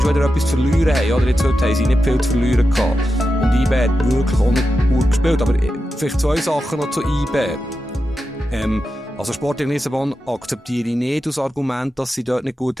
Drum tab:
HH |x---x-x-x---x---|x---x-x-x---x---|x---x-o-x---x---|x---x-x-x---x---|
CP |--------x-------|--------x-------|--------x-------|--------x-------|
SD |----------------|---r------------|---r---------r--|----------------|
BD |------o---o-o---|o-----o-------o-|------o---o-o---|o-----o-------o-|

HH |x---x-x-x---x---|----------------|----------------|
CP |--------x-------|----------------|----------------|
SD |----------------|----------------|----------------|
BD |------o---o-o---|----------------|----------------|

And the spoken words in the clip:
schon wieder etwas zu verlieren haben. Oder jetzt heute haben sie nicht viel zu verlieren gehabt. Und IB hat wirklich auch nicht gut gespielt. Aber äh, vielleicht zwei Sachen noch zu IB. Ähm, also Sporting Lissabon akzeptiere ich nicht als Argument, dass sie dort nicht gut